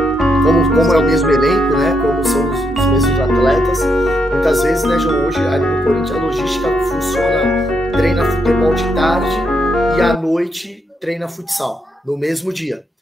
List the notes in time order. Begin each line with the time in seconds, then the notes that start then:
Already playing: F#1 D#4
0.18 F#1 C#4 F4
0.46 F#4
0.71 A#3 A#4
0.97 F#4
1.23 C#4 G#4
1.49 F#4
1.73 C#4 F#4
2.00 F4
2.25 A#3 F4
2.52 F#4
2.76 F#1 C#4
3.03 F#4
3.27 A#3 F4
3.55 F#4
3.77 C#4 A#4
4.06 F#4
4.29 C#4 A#4
4.58 F4
4.83 A#3 D#4
5.09 F4 F#4
5.34 F#1 F#3 A#3 C#4 F#4 A#4
5.61 F#4 G#4
5.86 A#3 F#4
6.13 F#4
6.38 C#4 F4
6.64 F#4
6.91 C#4 F#4
7.15 F4 C#5
7.43 A#3
7.69 F#4
7.94 F#1 C#4 F4
8.19 F#4 G#4
8.45 A#3 F#4
8.71 F#4
8.96 C#4 F4
9.23 F#4
9.46 C#4 G#4
9.74 F4 A#4
10.00 A#3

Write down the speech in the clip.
como, como é o mesmo elenco, né? Como são os, os mesmos Sim. atletas. Muitas vezes, né, João? Hoje ali no Corinthians a logística funciona: treina futebol de tarde e à noite treina futsal no mesmo dia.